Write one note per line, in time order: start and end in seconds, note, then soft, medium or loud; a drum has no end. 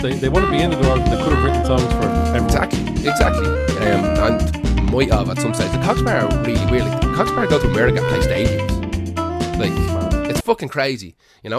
0.00 closed hi-hat soft
0.10 0.19 D#3 medium
0.10 0.19 G#3 medium
0.10 0.19 C4 medium
0.10 0.19 C#4 medium
0.10 0.29 C#4 medium
0.10 0.19 F4 medium
0.10 open hi-hat medium
0.10 high conga medium
0.23 0.52 C#2 medium
0.23 0.31 D#3 medium
0.23 0.31 G#3 medium
0.23 0.31 C4 medium
0.23 0.31 C#4 medium
0.23 0.31 F4 medium
0.23 closed hi-hat soft
0.35 0.53 G4 loud
0.35 kick medium
0.35 closed hi-hat medium
0.35 muted conga soft
0.49 0.62 D#3 medium
0.49 0.62 G#3 medium
0.49 0.62 C4 medium
0.49 0.63 C#4 medium
0.49 0.62 F4 medium
0.49 0.68 F4 loud
0.58 0.69 C#2 loud
0.58 closed hi-hat medium
0.58 high conga medium
0.67 0.82 C4 medium
0.72 0.77 C#4 soft
0.72 0.90 D#4 medium
0.72 0.78 F4 soft
0.72 closed hi-hat soft
0.82 1.02 C#2 medium
0.82 1.06 D#3 medium
0.82 1.07 G#3 medium
0.82 1.07 C4 medium
0.82 1.07 C#4 medium
0.82 1.05 F4 medium
0.82 1.00 G4 medium
0.82 snare loud
0.82 closed hi-hat medium
0.82 muted conga soft
0.82 high conga medium
0.82 low conga medium
0.96 1.14 F4 medium
0.96 1.15 F4 medium
0.96 closed hi-hat soft
1.06 1.26 D#2 loud
1.06 1.46 D#3 medium
1.06 1.46 G3 medium
1.06 1.46 A#3 medium
1.06 1.46 D4 medium
1.06 1.46 F4 medium
1.06 kick loud
1.06 open hi-hat medium
1.14 1.30 C4 loud
1.20 1.28 D#4 medium
1.20 snare soft
1.30 1.66 D#2 medium
1.30 1.49 C4 medium
1.30 1.46 G4 loud
1.30 closed hi-hat medium
1.30 muted conga soft
1.47 1.62 F4 loud
1.54 1.73 D4 medium
1.54 1.61 D4 soft
1.54 1.61 F4 soft
1.54 closed hi-hat medium
1.54 muted conga soft
1.64 1.75 D2 medium
1.64 1.81 C4 medium
1.78 2.71 A#3 loud
1.78 snare medium
1.78 closed hi-hat medium
1.78 high conga medium
1.91 2.00 D#3 medium
1.91 1.99 C4 medium
1.91 kick medium
1.91 closed hi-hat soft
2.02 2.10 D#3 medium
2.02 2.10 G3 medium
2.02 2.10 A#3 medium
2.02 2.21 C4 medium
2.02 2.10 D4 medium
2.02 2.10 F4 medium
2.02 closed hi-hat medium
2.02 high conga medium
2.15 2.43 D#2 medium
2.15 2.22 D#3 medium
2.15 2.22 G3 medium
2.15 2.22 A#3 medium
2.15 2.22 D4 medium
2.15 2.22 F4 medium
2.15 closed hi-hat soft
2.25 2.32 D4 soft
2.25 2.33 G4 soft
2.25 closed hi-hat medium
2.25 muted conga soft
2.38 2.53 D#3 loud
2.38 2.53 G3 loud
2.38 2.53 A#3 loud
2.38 2.53 D4 loud
2.38 2.53 F4 loud
2.38 closed hi-hat soft
2.49 2.60 D#2 medium
2.49 kick medium
2.49 closed hi-hat medium
2.64 2.82 D4 medium
2.64 2.69 D4 soft
2.64 2.69 G4 soft
2.73 2.93 A#1 medium
2.73 3.04 D#3 medium
2.73 3.04 G3 medium
2.73 3.04 A#3 medium
2.73 3.04 D4 medium
2.73 3.04 F4 medium
2.73 snare loud
2.73 closed hi-hat medium
2.73 muted conga soft
2.73 high conga medium
2.86 3.05 D#4 medium
2.86 closed hi-hat soft
2.96 3.16 D#3 loud
2.96 open hi-hat medium
3.07 3.19 D4 medium
3.07 3.22 F5 medium
3.07 closed hi-hat soft
3.20 3.58 D#2 loud
3.20 3.37 D#3 medium
3.20 3.37 G3 medium
3.20 3.37 A#3 medium
3.20 3.39 C4 medium
3.20 3.37 D4 medium
3.20 3.37 F4 loud
3.20 3.40 D#5 loud
3.20 kick medium
3.20 closed hi-hat medium
3.20 muted conga soft
3.33 closed hi-hat soft
3.39 3.57 A#4 loud
3.44 3.51 D4 soft
3.44 3.63 D4 medium
3.44 3.51 G4 soft
3.44 closed hi-hat medium
3.44 muted conga soft
3.44 low conga medium
3.56 3.67 D2 medium
3.56 3.73 C5 medium
3.68 3.85 G4 medium
3.68 snare loud
3.68 closed hi-hat medium
3.68 high conga medium
3.81 3.91 D#3 medium
3.81 3.90 C4 medium
3.81 snare soft
3.81 closed hi-hat soft
3.86 4.01 F4 loud
3.92 4.01 D#3 medium
3.92 4.01 G3 medium
3.92 4.01 A#3 medium
3.92 4.11 C4 medium
3.92 4.01 D4 medium
3.92 4.01 G4 medium
3.92 open hi-hat medium
3.92 high conga medium
4.03 4.34 D#2 medium
4.03 4.12 D#3 medium
4.03 4.12 G3 medium
4.03 4.12 A#3 medium
4.03 4.12 D4 medium
4.03 4.48 D#4 loud
4.03 4.12 F4 medium
4.03 closed hi-hat soft
4.15 4.23 D4 soft
4.15 4.23 G4 soft
4.15 kick medium
4.15 closed hi-hat medium
4.15 muted conga soft
4.29 4.43 D#3 loud
4.29 4.43 G3 medium
4.29 4.43 A#3 medium
4.29 4.44 D4 medium
4.29 4.43 F4 loud
4.39 4.51 D#2 medium
4.39 closed hi-hat medium
4.39 high conga medium
4.53 4.59 D4 soft
4.53 4.72 D4 medium
4.53 4.59 G4 soft
4.53 closed hi-hat soft
4.64 4.84 A#1 medium
4.64 4.95 D#3 medium
4.64 4.95 G3 medium
4.64 4.95 A#3 medium
4.64 4.95 D4 medium
4.64 4.95 G4 medium
4.64 snare medium
4.64 muted conga soft
4.64 high conga medium
4.64 low conga medium
4.77 4.96 D#4 medium
4.77 high tom medium
4.88 5.07 D#3 loud
4.88 mid tom medium
5.02 5.10 D4 medium
5.02 floor tom medium
5.11 5.48 C3 medium
5.11 5.28 D3 medium
5.11 5.28 G3 medium
5.11 5.28 B3 loud
5.11 5.28 C4 loud
5.11 5.31 C4 medium
5.11 5.29 E4 loud
5.11 kick loud
5.11 closed hi-hat medium
5.11 muted conga soft
5.25 closed hi-hat soft
5.35 5.55 D4 medium
5.35 5.51 D4 medium
5.35 closed hi-hat medium
5.35 muted conga soft
5.48 5.57 B2 medium
5.48 5.87 E4 medium
5.59 snare medium
5.59 closed hi-hat medium
5.59 high conga medium
5.72 5.81 C3 medium
5.72 5.81 C4 medium
5.72 closed hi-hat soft
5.83 5.92 D3 medium
5.83 5.92 G3 medium
5.83 5.92 B3 medium
5.83 6.02 C4 medium
5.83 5.92 C4 medium
5.83 5.92 G4 medium
5.83 6.12 G4 medium
5.83 open hi-hat medium
5.83 high conga medium
5.96 6.25 C3 medium
5.96 6.04 D3 medium
5.96 6.04 G3 medium
5.96 6.04 B3 medium
5.96 6.04 C4 medium
5.96 6.04 G4 medium
5.96 kick medium
5.96 closed hi-hat soft
6.07 6.14 C4 soft
6.07 6.14 D4 soft
6.07 6.36 E4 medium
6.07 closed hi-hat medium
6.07 muted conga soft
6.20 6.35 D3 medium
6.20 6.35 G3 medium
6.20 6.35 B3 medium
6.20 6.35 C4 medium
6.20 6.35 D4 medium
6.20 closed hi-hat soft
6.31 6.42 C3 medium
6.31 6.59 D4 medium
6.31 kick medium
6.31 closed hi-hat medium
6.44 6.50 C4 soft
6.44 6.63 D4 medium
6.44 6.50 E4 soft
6.44 closed hi-hat soft
6.55 6.74 G2 medium
6.55 6.86 D3 medium
6.55 6.86 G3 medium
6.55 6.86 B3 medium
6.55 6.86 C4 medium
6.55 6.79 E4 medium
6.55 6.86 G4 medium
6.55 snare loud
6.55 closed hi-hat medium
6.55 muted conga soft
6.55 high conga medium
6.68 6.87 E4 medium
6.68 kick medium
6.78 6.98 C3 medium
6.78 7.05 E4 medium
6.78 open hi-hat medium
6.91 7.00 D4 medium
6.91 closed hi-hat soft
7.02 7.40 C3 medium
7.02 7.18 D3 medium
7.02 7.18 G3 medium
7.02 7.19 B3 medium
7.02 7.19 C4 medium
7.02 7.22 C4 medium
7.02 7.18 G4 medium
7.02 7.43 G4 medium
7.02 kick loud
7.02 closed hi-hat medium
7.15 closed hi-hat soft
7.26 7.33 C4 soft
7.26 7.45 D4 medium
7.26 7.33 E4 soft
7.26 snare soft
7.26 closed hi-hat medium
7.26 muted conga soft
7.26 low conga medium
7.40 7.48 B2 medium
7.40 7.75 B4 medium
7.50 snare medium
7.50 closed hi-hat medium
7.50 high conga medium
7.63 7.72 C3 medium
7.63 7.72 C4 medium
7.63 closed hi-hat soft
7.74 7.82 D3 medium
7.74 7.82 G3 medium
7.74 7.82 B3 medium
7.74 7.82 C4 medium
7.74 7.93 C4 medium
7.74 7.82 E4 medium
7.74 8.02 A4 medium
7.74 closed hi-hat medium
7.86 8.15 C3 medium
7.86 7.93 D3 medium
7.86 7.94 G3 medium
7.86 7.93 B3 medium
7.86 7.94 C4 medium
7.86 7.94 E4 medium
7.97 8.25 B4 loud
7.97 closed hi-hat medium
7.97 muted conga soft
8.11 8.25 D3 medium
8.11 8.25 G3 medium
8.11 8.25 B3 medium
8.11 8.25 C4 medium
8.11 8.25 E4 medium
8.11 closed hi-hat soft
8.21 8.32 C3 medium
8.21 8.70 C5 medium
8.21 kick medium
8.21 closed hi-hat medium
8.35 8.53 D4 medium
8.35 snare soft
8.45 8.64 G2 medium
8.45 8.69 D3 medium
8.45 8.69 G3 medium
8.45 8.69 B3 medium
8.45 8.69 C4 medium
8.45 8.69 E4 medium
8.45 snare loud
8.45 closed hi-hat medium
8.45 muted conga soft
8.45 high conga medium
8.45 low conga medium
8.59 8.77 E4 medium
8.59 closed hi-hat soft
8.69 8.89 F2 medium
8.69 9.09 G3 medium
8.69 9.09 A3 medium
8.69 9.09 C4 medium
8.69 9.09 E4 medium
8.69 9.09 F4 medium
8.69 kick loud
8.69 closed hi-hat medium
8.83 8.91 D4 medium
8.93 9.29 F2 medium
8.93 9.11 C4 medium
8.93 closed hi-hat medium
8.93 muted conga soft
9.06 closed hi-hat soft
9.16 9.23 C4 soft
9.16 9.35 D4 medium
9.16 9.31 E4 medium
9.16 9.23 G4 soft
9.16 closed hi-hat medium
9.16 muted conga soft
9.29 9.38 E2 medium
9.29 9.68 F4 medium
9.40 snare medium
9.40 closed hi-hat medium
9.40 high conga medium
9.53 9.62 F3 medium
9.53 9.62 C4 medium
9.53 closed hi-hat soft
9.64 9.73 E3 medium
9.64 9.73 G3 medium
9.64 9.73 A3 medium
9.64 9.82 C4 medium
9.64 9.73 C4 medium
9.64 9.73 E4 medium
9.64 9.91 G4 medium
9.64 open hi-hat medium
9.64 high conga medium
9.77 10.05 F2 medium
9.77 9.84 E3 medium
9.77 9.84 G3 medium
9.77 9.84 A3 medium
9.77 9.84 C4 medium
9.77 9.84 F4 medium
9.77 kick medium
9.77 closed hi-hat soft
9.88 10.12 E4 medium
9.88 closed hi-hat medium
9.88 muted conga soft
10.01 10.15 E3 medium
10.01 10.15 G3 medium
10.01 10.15 A3 medium
10.01 10.15 C4 medium
10.01 10.15 F4 medium
10.01 closed hi-hat soft
10.11 10.22 F2 medium
10.11 10.39 D4 medium
10.11 kick medium
10.11 closed hi-hat medium
10.25 10.30 C4 soft
10.25 10.41 D4 medium
10.25 10.30 G4 soft
10.25 closed hi-hat soft
10.35 10.41 C2 medium
10.35 10.41 E3 medium
10.35 10.41 G3 medium
10.35 10.41 A3 medium
10.35 10.41 C4 medium
10.35 10.41 E4 medium
10.35 10.41 F4 medium
10.35 snare loud
10.35 closed hi-hat medium
10.35 muted conga soft
10.35 high conga medium